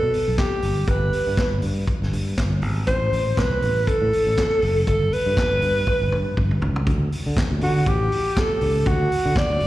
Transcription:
0.00 0.12 B2 medium
0.00 0.35 A4 medium
0.13 open hi-hat medium
0.28 0.37 B1 medium
0.38 0.90 G4 medium
0.38 kick loud
0.38 snare loud
0.38 clap medium
0.38 closed hi-hat medium
0.62 0.84 G1 medium
0.62 open hi-hat medium
0.87 1.09 G1 loud
0.87 1.63 B4 medium
0.87 kick loud
0.87 closed hi-hat medium
1.13 open hi-hat medium
1.27 1.36 G2 medium
1.37 kick loud
1.37 snare loud
1.37 clap medium
1.37 closed hi-hat medium
1.52 1.61 G1 medium
1.62 1.84 G2 medium
1.62 open hi-hat medium
1.88 kick loud
1.88 closed hi-hat medium
2.02 2.11 G1 medium
2.02 snare soft
2.13 2.34 G2 medium
2.13 open hi-hat medium
2.37 2.62 G1 loud
2.37 kick loud
2.37 snare loud
2.37 clap medium
2.37 closed hi-hat medium
2.62 2.83 G#1 medium
2.62 open hi-hat medium
2.87 3.09 A1 loud
2.87 3.40 C5 loud
2.87 kick loud
2.87 closed hi-hat medium
3.13 3.34 A1 medium
3.13 open hi-hat medium
3.37 3.59 C2 medium
3.37 3.89 B4 loud
3.37 kick loud
3.37 snare loud
3.37 clap medium
3.37 closed hi-hat medium
3.62 3.83 A1 medium
3.62 open hi-hat medium
3.87 4.88 A4 loud
3.87 muted fingered electric bass stroke soft
3.87 kick loud
3.87 closed hi-hat medium
4.02 4.11 A2 loud
4.13 open hi-hat medium
4.27 4.36 A1 medium
4.38 kick loud
4.38 snare loud
4.38 clap medium
4.38 closed hi-hat medium
4.62 4.84 F#1 medium
4.62 open hi-hat medium
4.87 5.09 G1 loud
4.87 5.15 A4 medium
4.87 kick loud
4.87 closed hi-hat medium
5.13 6.62 B4 loud
5.13 open hi-hat medium
5.26 5.36 G2 loud
5.37 kick loud
5.37 snare loud
5.37 clap medium
5.37 closed hi-hat medium
5.51 5.61 G1 medium
5.62 5.83 G2 medium
5.62 open hi-hat medium
5.87 kick loud
5.87 high tom medium
6.02 6.11 G1 loud
6.12 6.34 G2 medium
6.12 mid tom medium
6.37 6.58 G1 medium
6.37 kick loud
6.37 mid tom medium
6.51 mid tom medium
6.62 6.83 C#2 medium
6.62 floor tom loud
6.76 floor tom loud
6.87 7.08 D2 loud
6.87 kick loud
6.87 closed hi-hat medium
7.12 open hi-hat medium
7.26 7.35 D3 medium
7.37 kick loud
7.37 snare loud
7.37 clap loud
7.37 closed hi-hat medium
7.51 7.60 D2 medium
7.61 7.83 D3 loud
7.61 7.89 F#4 medium
7.61 open hi-hat medium
7.86 8.08 A1 loud
7.86 8.40 G4 loud
7.86 kick loud
7.86 closed hi-hat medium
8.12 open hi-hat medium
8.37 8.88 A4 medium
8.37 kick loud
8.37 snare loud
8.37 clap medium
8.37 closed hi-hat medium
8.61 8.82 C#2 medium
8.61 open hi-hat medium
8.86 9.07 D2 loud
8.86 9.39 F#4 loud
8.86 kick loud
8.86 closed hi-hat medium
9.12 open hi-hat medium
9.26 9.35 D3 loud
9.36 9.66 D5 loud
9.36 kick loud
9.36 snare loud
9.36 clap medium
9.36 closed hi-hat medium
9.50 9.59 D2 medium
9.60 9.66 G1 medium
9.60 open hi-hat medium

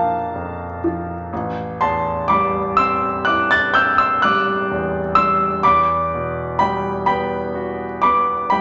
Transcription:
0.00 1.28 A#1 medium
0.00 0.64 F3 soft
0.00 1.34 A#3 soft
0.00 1.34 D4 soft
0.00 1.34 F5 medium
0.00 0.83 A5 medium
0.00 1.34 A#5 medium
0.00 1.34 D6 medium
0.36 1.13 F2 soft
0.84 1.32 F3 soft
1.33 5.60 A1 medium
1.81 2.58 E2 soft
1.81 2.25 A5 medium
1.81 2.28 C6 medium
2.28 3.06 G3 soft
2.28 2.73 B5 medium
2.28 2.76 D6 medium
2.77 3.56 C4 soft
2.77 3.23 C6 medium
2.77 3.25 E6 medium
3.25 4.04 E4 soft
3.25 3.48 D6 medium
3.25 3.49 F#6 medium
3.51 3.73 F#6 medium
3.51 3.75 A6 medium
3.74 4.51 C4 soft
3.74 3.97 E6 medium
3.74 3.98 G6 loud
3.98 4.21 C6 medium
3.98 4.22 E6 medium
4.22 4.98 G3 soft
4.22 5.13 D6 medium
4.22 5.16 F#6 loud
4.71 5.46 E2 soft
5.15 5.64 G3 soft
5.15 5.61 C6 medium
5.15 5.64 E6 medium
5.63 8.61 E2 medium
5.63 6.56 B5 medium
5.63 6.60 D6 loud
6.14 6.90 B2 soft
6.59 7.36 G3 soft
6.59 7.04 G5 medium
6.59 7.05 B5 medium
7.06 7.84 B3 soft
7.06 7.99 G5 medium
7.06 8.01 B5 medium
7.55 8.33 F#4 soft
8.02 8.61 B3 soft
8.02 8.48 B5 medium
8.02 8.51 D6 medium
8.50 8.61 G3 soft
8.50 8.61 G5 medium
8.50 8.61 B5 medium

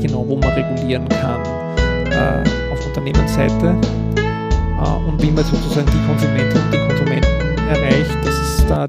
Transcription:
0.00 0.20 A1 medium
0.00 0.42 A2 medium
0.00 0.42 D3 medium
0.00 0.38 A3 medium
0.00 0.40 D4 medium
0.00 0.40 A4 medium
0.00 0.41 F#5 medium
0.08 0.38 F#4 medium
0.08 closed hi-hat medium
0.42 1.56 E2 medium
0.42 3.14 E2 medium
0.42 1.10 E3 medium
0.42 3.11 G#3 medium
0.42 1.44 B3 medium
0.42 1.10 G#4 medium
0.42 1.09 E5 loud
0.42 kick medium
0.42 closed hi-hat medium
0.77 closed hi-hat medium
1.10 2.47 E3 medium
1.10 2.12 G#4 medium
1.10 1.32 A4 medium
1.10 3.14 B4 medium
1.10 1.80 E5 medium
1.10 snare loud
1.10 closed hi-hat medium
1.14 3.15 E5 medium
1.32 3.13 G#4 medium
1.45 2.46 B3 soft
1.45 closed hi-hat soft
1.77 2.92 B1 medium
1.77 2.47 B2 medium
1.77 2.03 B4 medium
1.77 kick medium
1.77 closed hi-hat medium
2.05 2.11 C5 medium
2.11 2.81 G#4 medium
2.11 2.45 C#5 medium
2.11 closed hi-hat medium
2.45 3.16 E3 medium
2.45 3.15 B3 soft
2.45 3.14 B4 medium
2.45 snare loud
2.45 closed hi-hat medium
2.81 3.11 G#4 medium
2.81 closed hi-hat medium
3.14 4.28 A1 medium
3.14 4.51 A2 medium
3.14 3.82 E3 medium
3.14 5.84 A3 medium
3.14 4.16 C#4 medium
3.14 3.82 E4 medium
3.14 3.78 A4 medium
3.14 5.84 A4 medium
3.14 3.40 B4 medium
3.14 5.85 E5 medium
3.14 kick medium
3.14 closed hi-hat medium
3.40 5.85 C#5 medium
3.48 closed hi-hat medium
3.83 5.18 E3 medium
3.83 4.84 E4 medium
3.83 snare loud
3.83 closed hi-hat medium
4.17 5.19 C#4 soft
4.17 5.15 A4 loud
4.17 closed hi-hat medium
4.51 5.65 E1 medium
4.51 5.87 E2 medium
4.51 kick medium
4.51 closed hi-hat medium
4.85 5.52 E4 medium
4.85 closed hi-hat medium
5.19 5.83 E3 medium
5.19 5.36 B3 medium
5.19 snare medium
5.36 5.86 C#4 soft
5.36 snare medium
5.53 6.20 E4 medium
5.53 snare medium
5.71 snare medium
5.87 7.01 A1 medium
5.87 7.23 A2 medium
5.87 7.22 C#4 medium
5.87 8.57 A4 medium
5.87 8.57 C#5 medium
5.87 8.58 E5 medium
5.87 kick loud
5.87 crash medium
6.21 8.59 E4 medium
6.21 6.38 C#5 medium
6.21 closed hi-hat medium
6.38 6.55 B4 medium
6.54 8.55 E3 medium
6.54 6.72 A4 medium
6.54 snare loud
6.54 closed hi-hat medium
6.73 6.89 C#5 medium
6.89 7.57 A3 soft
6.89 7.06 B4 medium
7.06 7.23 A4 medium
7.22 7.81 B1 medium
7.22 8.59 E2 medium
7.22 8.55 C#4 medium
7.22 7.39 C#5 medium
7.22 kick loud
7.22 closed hi-hat medium
7.40 7.57 B4 medium
7.57 8.56 A3 medium
7.57 7.74 A4 medium
7.74 7.91 C#5 medium
7.91 8.49 C#2 medium
7.91 8.25 B2 medium
7.91 8.08 B4 medium
7.91 snare loud
7.91 closed hi-hat medium
8.09 8.25 A4 medium
8.25 8.60 C#3 medium
8.25 8.76 A4 loud
8.25 closed hi-hat medium
8.59 8.76 D2 medium
8.59 8.76 A3 medium
8.59 8.76 D4 medium
8.59 8.76 F#4 medium
8.59 kick loud
8.59 closed hi-hat medium

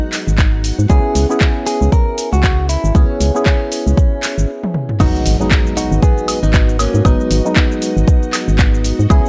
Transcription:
0.00 0.87 F#3 medium
0.00 0.87 G#3 medium
0.00 0.87 B3 medium
0.00 0.81 D#4 medium
0.00 0.87 D#4 medium
0.00 4.49 F#4 medium
0.00 4.49 F#5 medium
0.13 clap medium
0.13 open hi-hat loud
0.13 shaker medium
0.27 0.72 G#1 medium
0.27 shaker soft
0.38 kick medium
0.38 clap loud
0.38 shaker soft
0.64 open hi-hat medium
0.64 shaker medium
0.79 0.86 G#2 medium
0.79 shaker soft
0.89 1.00 C#2 medium
0.89 1.26 B3 medium
0.89 1.27 C#4 medium
0.89 1.27 E4 medium
0.89 1.25 G#4 loud
0.89 1.27 G#4 loud
0.89 kick loud
0.89 shaker soft
1.15 1.26 C#2 loud
1.15 open hi-hat loud
1.15 shaker medium
1.29 2.92 B3 medium
1.29 2.92 C#4 medium
1.29 2.92 E4 medium
1.29 2.93 G#4 loud
1.29 shaker soft
1.41 kick loud
1.41 clap loud
1.41 shaker soft
1.66 1.90 G#4 medium
1.66 open hi-hat medium
1.66 shaker medium
1.81 1.89 C#2 loud
1.81 shaker soft
1.92 2.28 A#4 medium
1.92 kick loud
1.92 shaker soft
2.18 open hi-hat loud
2.18 shaker medium
2.33 2.77 C#2 medium
2.33 2.66 F#4 medium
2.33 shaker soft
2.44 kick medium
2.44 clap loud
2.44 shaker soft
2.69 2.93 E4 medium
2.69 open hi-hat medium
2.69 shaker medium
2.84 2.92 G#1 medium
2.84 shaker soft
2.94 3.05 C#2 loud
2.94 3.32 B3 medium
2.94 3.32 C#4 medium
2.94 3.42 C#4 medium
2.94 3.32 E4 medium
2.94 3.32 G#4 medium
2.94 kick loud
2.94 shaker soft
3.20 3.31 C#2 medium
3.20 open hi-hat loud
3.20 shaker medium
3.34 4.97 B3 medium
3.34 4.97 C#4 medium
3.34 4.98 E4 medium
3.34 4.98 G#4 loud
3.34 shaker soft
3.46 4.49 C#4 medium
3.46 kick loud
3.46 clap loud
3.46 shaker soft
3.72 open hi-hat medium
3.72 shaker medium
3.87 3.94 C#2 loud
3.87 shaker soft
3.97 kick loud
3.97 shaker soft
4.23 clap medium
4.23 open hi-hat loud
4.23 shaker medium
4.38 4.46 G#1 medium
4.38 shaker soft
4.64 high tom medium
4.74 mid tom medium
4.89 mid tom medium
5.00 5.10 G#1 loud
5.00 5.37 F#3 medium
5.00 5.37 G#3 medium
5.00 9.06 G#3 medium
5.00 5.37 B3 medium
5.00 5.36 D#4 medium
5.00 5.37 D#4 loud
5.00 9.29 F#4 medium
5.00 9.06 F#4 medium
5.00 5.36 F#4 medium
5.00 9.06 B4 medium
5.00 9.29 D#5 medium
5.00 kick loud
5.00 crash loud
5.00 impact medium
5.00 high woodblock medium
5.00 shaker soft
5.15 shaker soft
5.26 5.36 G#1 loud
5.26 open hi-hat loud
5.26 shaker medium
5.40 7.02 F#3 medium
5.40 7.02 G#3 medium
5.40 7.03 B3 medium
5.40 7.03 D#4 loud
5.40 shaker soft
5.51 kick loud
5.51 clap loud
5.51 shaker soft
5.67 shaker soft
5.77 6.00 D#4 medium
5.77 6.00 F#4 medium
5.77 open hi-hat medium
5.77 shaker medium
5.92 5.99 G#1 loud
5.92 shaker soft
6.02 6.38 B3 medium
6.02 6.38 G#4 medium
6.02 kick loud
6.02 shaker soft
6.18 shaker soft
6.28 open hi-hat loud
6.28 high woodblock medium
6.28 shaker medium
6.43 6.87 G#1 medium
6.43 6.76 B3 medium
6.43 6.76 D#4 medium
6.43 shaker soft
6.54 kick loud
6.54 clap loud
6.54 shaker soft
6.69 shaker soft
6.79 7.03 A#3 medium
6.79 7.03 C#4 medium
6.79 open hi-hat medium
6.79 high woodblock medium
6.79 shaker medium
6.94 7.02 G#2 medium
6.94 shaker soft
7.05 7.16 G#1 loud
7.05 7.42 F#3 medium
7.05 7.42 G#3 medium
7.05 7.52 B3 medium
7.05 7.42 B3 medium
7.05 7.42 D#4 medium
7.05 7.52 D#4 medium
7.05 kick loud
7.05 high woodblock medium
7.05 shaker soft
7.20 shaker soft
7.31 7.41 G#1 loud
7.31 open hi-hat loud
7.31 shaker medium
7.45 9.07 F#3 medium
7.45 9.07 G#3 medium
7.45 9.08 B3 medium
7.45 9.08 D#4 medium
7.45 shaker soft
7.56 9.02 B3 medium
7.56 9.02 D#4 medium
7.56 kick loud
7.56 clap loud
7.56 shaker soft
7.72 shaker soft
7.82 open hi-hat loud
7.82 shaker medium
7.97 8.04 G#1 loud
7.97 shaker soft
8.08 kick loud
8.08 shaker soft
8.23 shaker soft
8.33 clap medium
8.33 open hi-hat loud
8.33 high woodblock medium
8.33 shaker medium
8.48 8.92 G#1 medium
8.48 shaker soft
8.59 kick loud
8.59 clap loud
8.59 shaker soft
8.74 shaker soft
8.84 open hi-hat medium
8.84 shaker medium
8.99 9.07 G#2 medium
8.99 shaker soft
9.10 9.21 C#2 loud
9.10 9.29 E3 medium
9.10 9.29 B3 medium
9.10 9.29 C#4 medium
9.10 9.29 E4 medium
9.10 9.29 G#4 medium
9.10 9.29 G#4 loud
9.10 9.29 C#5 medium
9.10 kick loud
9.10 high woodblock medium
9.10 shaker soft
9.26 shaker soft

